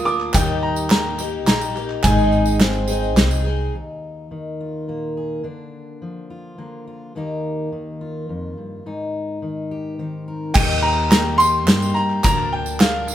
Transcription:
Already playing: upright bass D2, french horn F4
0.05 twelve-string acoustic guitar A#3 D4 A#4, upright piano D6, clap, tambourine
0.20 clap
0.33 upright bass D#2, twelve-string acoustic guitar D#3 G3 A#3 D#4 G4, french horn D#4, upright piano G5, kick, clap, closed hi-hat, tambourine
0.47 clap
0.63 upright piano A#5
0.76 tambourine
0.90 twelve-string acoustic guitar G3 A#3 D#4 G4, upright piano A#5, snare, clap, closed hi-hat
1.19 twelve-string acoustic guitar A#3 D#4 G4, clap, tambourine
1.47 upright bass A#1, twelve-string acoustic guitar G3 A#3 D#4 G4, upright piano A#5, snare, clap, closed hi-hat
1.61 tambourine
1.75 twelve-string acoustic guitar A#3 D#4 G4, clap, tambourine
1.90 clap
2.03 upright bass G#1, twelve-string acoustic guitar G#2 D#3 G#3 C4 D#4 G#4, french horn D#4, upright piano G#5, kick, clap, closed hi-hat, tambourine
2.18 tambourine
2.32 clap, tambourine
2.46 tambourine
2.60 twelve-string acoustic guitar G#3 C4 D#4 G#4, french horn C4, snare, clap, closed hi-hat
2.74 tambourine
2.88 twelve-string acoustic guitar G#3 C4 D#4 G#4, tambourine
3.03 tambourine
3.16 upright bass C2, twelve-string acoustic guitar G#3 C4 D#4 G#4, snare, clap, closed hi-hat
3.31 clap, tambourine
3.44 twelve-string acoustic guitar G#3 C4 D#4 G#4
3.74 steel-string acoustic guitar D#2 D#4
4.31 steel-string acoustic guitar D#3
4.60 steel-string acoustic guitar F4
4.88 steel-string acoustic guitar A#2 A#3
5.17 steel-string acoustic guitar G#4
5.43 steel-string acoustic guitar D3 D4
6.02 steel-string acoustic guitar F3
6.30 steel-string acoustic guitar F4
6.58 steel-string acoustic guitar D3 A#3
6.87 steel-string acoustic guitar F4
7.15 steel-string acoustic guitar D#2 D#3 A#3 D#4 G4
7.72 steel-string acoustic guitar D#3
8.01 steel-string acoustic guitar F4
8.29 steel-string acoustic guitar F2
8.57 steel-string acoustic guitar G2
8.86 steel-string acoustic guitar G#2 D#4
9.42 steel-string acoustic guitar D#3
9.71 steel-string acoustic guitar G4
9.99 steel-string acoustic guitar D#3 C4
10.28 steel-string acoustic guitar A#4
10.54 upright bass D#2, twelve-string acoustic guitar D#3 G3 A#3 D#4 G4, upright piano G5, kick, clap, crash, tambourine
10.69 clap
10.82 upright piano A#5
11.10 twelve-string acoustic guitar G3 A#3 D#4, upright piano A#5, snare, clap, closed hi-hat
11.14 twelve-string acoustic guitar G4
11.38 upright piano C6, clap, tambourine
11.67 upright bass G2, twelve-string acoustic guitar G3 A#3 D#4 G4, snare, clap, closed hi-hat
11.82 tambourine
11.94 upright piano A#5, clap, tambourine
12.10 clap
12.23 upright bass D2, twelve-string acoustic guitar D3 F3 A#3 D4 A#4, upright piano A#5, kick, clap, closed hi-hat, tambourine
12.38 clap
12.52 upright piano G5
12.66 tambourine
12.80 twelve-string acoustic guitar F3 A#3 D4 A#4, upright piano F5, snare, clap, closed hi-hat
13.08 clap, tambourine

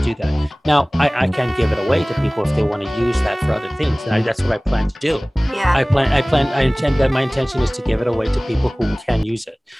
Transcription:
0.10 muted overdriven electric guitar stroke
0.22 analog synth bass D2, overdriven electric guitar E4 F#4 C5
0.37 muted overdriven electric guitar stroke
0.51 muted overdriven electric guitar stroke
0.65 analog synth bass E2, overdriven electric guitar E4 F#4 D5
0.78 analog synth bass E2, muted overdriven electric guitar stroke
0.93 analog synth bass E2, overdriven electric guitar E4 F#4 D5
1.06 tenor saxophone D4, muted overdriven electric guitar stroke
1.20 analog synth bass F#2, muted overdriven electric guitar stroke
1.33 tenor saxophone F#4, muted overdriven electric guitar stroke
1.48 analog synth bass D2, muted overdriven electric guitar stroke
1.61 analog synth bass D2, overdriven electric guitar E4 F#4 C5
1.76 overdriven electric guitar E4 F#4 D5
1.89 analog synth bass F#2, overdriven electric guitar E4 F#4 C5, tenor saxophone E4
2.17 analog synth bass C#2, muted overdriven electric guitar stroke
2.31 muted overdriven electric guitar stroke
2.44 analog synth bass D2, tenor saxophone D4, overdriven electric guitar E4 F#4 C5
2.59 muted overdriven electric guitar stroke
2.72 muted overdriven electric guitar stroke
2.85 analog synth bass C2, overdriven electric guitar E4 F#4 D5, tenor saxophone F#4
2.99 analog synth bass C2, muted overdriven electric guitar stroke
3.14 analog synth bass C2, overdriven electric guitar E4 F#4 C5
3.27 muted overdriven electric guitar stroke
3.41 analog synth bass D2, muted overdriven electric guitar stroke
3.55 muted overdriven electric guitar stroke
3.70 analog synth bass D2, muted overdriven electric guitar stroke
3.83 analog synth bass D2, overdriven electric guitar E4 F#4 C5
3.98 overdriven electric guitar E4 F#4 D5
4.11 analog synth bass A2, overdriven electric guitar E4 F#4 C5
4.26 muted overdriven electric guitar stroke
4.38 analog synth bass F#1, overdriven electric guitar E4 F#4 D5
4.54 muted overdriven electric guitar stroke
4.66 analog synth bass G1, overdriven electric guitar B3 F4 A4
4.82 muted overdriven electric guitar stroke
4.95 muted overdriven electric guitar stroke
5.09 analog synth bass A1, overdriven electric guitar B3 F4 B4
5.21 analog synth bass A1, muted overdriven electric guitar stroke
5.36 analog synth bass A1, overdriven electric guitar B3 F4 B4
5.49 tenor saxophone C4, muted overdriven electric guitar stroke
5.64 analog synth bass B1, muted overdriven electric guitar stroke
5.75 tenor saxophone D4, muted overdriven electric guitar stroke
5.92 analog synth bass G1, muted overdriven electric guitar stroke
6.02 analog synth bass G1, overdriven electric guitar B3 F4, tenor saxophone E4
6.07 overdriven electric guitar A4
6.20 overdriven electric guitar B3 F4 B4
6.30 analog synth bass B1, overdriven electric guitar B3, tenor saxophone F4
6.34 overdriven electric guitar F4 A4
6.57 analog synth bass F#1, tenor saxophone A4, muted overdriven electric guitar stroke
6.75 muted overdriven electric guitar stroke
6.87 analog synth bass G1, overdriven electric guitar B3 F4 A4
7.02 muted overdriven electric guitar stroke
7.12 tenor saxophone G4, muted overdriven electric guitar stroke
7.29 analog synth bass F1, overdriven electric guitar B3 F4 B4, tenor saxophone A4
7.41 analog synth bass F1, tenor saxophone G4, muted overdriven electric guitar stroke
7.52 tenor saxophone F4
7.57 analog synth bass F1, overdriven electric guitar B3 F4 A4, tenor saxophone G4
7.68 tenor saxophone B3, muted overdriven electric guitar stroke
7.85 analog synth bass G1, muted overdriven electric guitar stroke
7.98 muted overdriven electric guitar stroke
8.13 analog synth bass G1, muted overdriven electric guitar stroke
8.25 analog synth bass G1, overdriven electric guitar B3 F4 A4
8.40 overdriven electric guitar B3 F4 B4
8.54 analog synth bass C2, overdriven electric guitar B3 F4 A4
8.69 muted overdriven electric guitar stroke
8.81 analog synth bass G#1, overdriven electric guitar B3 F4 B4
8.96 muted overdriven electric guitar stroke
9.09 analog synth bass A1, overdriven electric guitar C#4 G4 B4

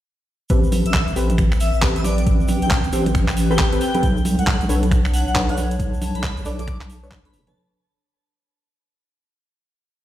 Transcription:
0.50 wobble bass A1, ambient pad C4, synth stab C4 G4 A4 B4, kick, closed hi-hat, shaker
0.64 shaker
0.72 open hi-hat, high conga, shaker
0.85 wobble bass A1, digital synth lead E5, closed hi-hat, shaker
0.94 digital synth lead E5, kick, clap, shaker
1.08 wobble bass A1, closed hi-hat, shaker
1.12 ambient pad B4
1.16 wobble bass A1, synth stab C4 G4 A4 B4, open hi-hat, shaker
1.30 closed hi-hat, high conga, shaker
1.38 finger snap, kick, closed hi-hat, shaker
1.52 finger snap, shaker
1.56 ambient pad G5
1.60 digital synth lead E5, open hi-hat, shaker
1.74 wobble bass A1, digital synth lead E5, shaker
1.82 synth stab C4 G4 A4 B4, kick, clap, shaker
1.96 synth stab C4 G4 A4 B4, digital synth lead E5, closed hi-hat, shaker
2.04 digital synth lead D5, open hi-hat, high conga, shaker
2.18 closed hi-hat, shaker
2.26 wobble bass A1, kick, closed hi-hat, shaker
2.40 shaker
2.48 open hi-hat, high conga, shaker
2.62 wobble bass A1, digital synth lead G5, closed hi-hat, shaker
2.71 kick, clap, shaker
2.84 wobble bass A1, closed hi-hat, shaker
2.93 wobble bass A1, synth stab C4 G4 A4 C5, open hi-hat, shaker
3.06 closed hi-hat, high conga, shaker
3.15 finger snap, kick, closed hi-hat, shaker
3.28 wobble bass A1, finger snap, clap, shaker
3.37 open hi-hat, shaker
3.50 synth stab C4 G4 A4 B4, digital synth lead G5, shaker
3.58 kick, clap, shaker
3.72 synth stab C4 G4 A4 B4, closed hi-hat, shaker
3.81 digital synth lead G5, open hi-hat, shaker
3.95 synth stab C4 G4 A4 B4, closed hi-hat, high conga, shaker
4.03 wobble bass B1, ambient pad D4, kick, closed hi-hat, shaker
4.17 shaker
4.25 open hi-hat, high conga, shaker
4.39 wobble bass B1, digital synth lead F#5, closed hi-hat, shaker
4.43 ambient pad C#5
4.47 digital synth lead F#5, kick, clap, shaker
4.61 wobble bass B1, closed hi-hat, shaker
4.69 wobble bass B1, synth stab D4 A4 B4 C#5, open hi-hat, shaker
4.83 closed hi-hat, high conga, shaker
4.91 finger snap, kick, closed hi-hat, shaker
5.05 finger snap, shaker
5.13 digital synth lead F#5, open hi-hat, shaker
5.21 ambient pad A5
5.27 wobble bass B1, digital synth lead F#5, shaker
5.35 synth stab D4 A4 B4 C#5, kick, clap, shaker
5.49 synth stab D4 A4 B4 C#5, digital synth lead F#5, closed hi-hat, shaker
5.57 open hi-hat, high conga, shaker
5.71 closed hi-hat, shaker
5.79 wobble bass B1, kick, closed hi-hat, shaker
5.93 shaker
6.02 open hi-hat, high conga, shaker
6.15 wobble bass B1, digital synth lead B5, closed hi-hat, shaker
6.23 kick, clap, shaker
6.37 wobble bass B1, closed hi-hat, shaker
6.45 wobble bass B1, synth stab D4 A4 B4 D5, open hi-hat, shaker
6.59 digital synth lead D6, closed hi-hat, high conga, shaker
6.68 digital synth lead D6, finger snap, kick, closed hi-hat
6.81 wobble bass B1, finger snap, clap, shaker
6.90 open hi-hat, shaker
7.03 synth stab D4 A4 B4 C#5, shaker
7.11 wobble bass B1, kick, clap, shaker
7.25 wobble bass B1, synth stab D4 A4 B4 C#5, digital synth lead B5, closed hi-hat, shaker
7.33 wobble bass F#1, digital synth lead B5, open hi-hat, shaker
7.47 synth stab D4 A4 B4 C#5, digital synth lead A5, closed hi-hat, high conga, shaker

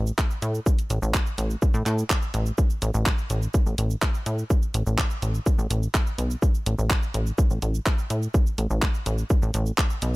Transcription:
Already playing: analog synth bass A1
0.07 shaker
0.18 kick, clap, shaker
0.31 shaker
0.42 analog synth bass A2, closed hi-hat, shaker
0.55 shaker
0.66 kick, shaker
0.79 closed hi-hat, shaker
0.90 analog synth bass A1, closed hi-hat, shaker
1.02 analog synth bass A1, shaker
1.14 kick, clap, shaker
1.26 shaker
1.38 analog synth bass A1, closed hi-hat, shaker
1.50 shaker
1.62 kick, shaker
1.74 analog synth bass A2, shaker
1.86 analog synth bass A2, clap, closed hi-hat, shaker
1.98 shaker
2.10 kick, clap, shaker
2.22 shaker
2.34 analog synth bass A1, closed hi-hat, shaker
2.46 shaker
2.58 kick, shaker
2.70 shaker
2.82 analog synth bass A1, closed hi-hat, shaker
2.94 analog synth bass A1, shaker
3.06 kick, clap, shaker
3.18 shaker
3.30 analog synth bass A1, closed hi-hat, shaker
3.42 shaker
3.54 kick, shaker
3.66 analog synth bass A1, shaker
3.78 analog synth bass A1, closed hi-hat, shaker
3.90 shaker
4.02 kick, clap, shaker
4.14 shaker
4.26 analog synth bass A2, closed hi-hat, shaker
4.38 shaker
4.50 kick, shaker
4.62 shaker
4.74 analog synth bass A1, closed hi-hat, shaker
4.87 analog synth bass A1, shaker
4.98 kick, clap, shaker
5.10 shaker
5.22 analog synth bass A1, closed hi-hat, shaker
5.35 shaker
5.46 kick, shaker
5.58 analog synth bass A1, shaker
5.70 analog synth bass A1, closed hi-hat, shaker
5.83 shaker
5.94 kick, clap, shaker
6.07 shaker
6.18 analog synth bass B1, closed hi-hat, shaker
6.31 shaker
6.42 kick, shaker
6.55 shaker
6.66 analog synth bass A1, closed hi-hat, shaker
6.79 analog synth bass A1, shaker
6.90 kick, clap, shaker
7.03 shaker
7.14 analog synth bass A1, closed hi-hat, shaker
7.26 shaker
7.38 kick, shaker
7.50 analog synth bass A1, shaker
7.62 analog synth bass A1, closed hi-hat, shaker
7.74 shaker
7.86 kick, clap, shaker
7.98 shaker
8.10 analog synth bass A2, closed hi-hat, shaker
8.22 shaker
8.34 kick, shaker
8.46 shaker
8.58 analog synth bass A1, closed hi-hat, shaker
8.70 analog synth bass A1, shaker
8.82 kick, clap, shaker
8.94 shaker
9.06 analog synth bass A1, closed hi-hat, shaker
9.18 shaker
9.30 kick, shaker
9.42 analog synth bass A1, shaker
9.54 analog synth bass A1, closed hi-hat, shaker
9.66 shaker
9.78 kick, clap, shaker
9.90 shaker
10.02 analog synth bass B1, closed hi-hat, shaker

